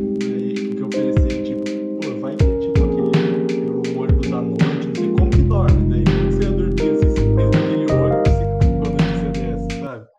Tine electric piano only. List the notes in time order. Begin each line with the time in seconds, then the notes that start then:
Already playing: G3 G#3 C4 D#4 G4
0.94 D#4 C5
2.41 C#4 A#4
2.77 F3 A#3 C4 C#4 G#4
2.90 G#4
2.99 A#3 G4
4.25 F3 A#3 C#4
4.98 G#3 F4
5.70 G3 G#3 D#4
6.07 C4 G4
6.80 D#4 A#4
7.38 D#4 C5
7.90 G4 D#5
8.11 A#4 F5
8.63 F3 A#3 C#4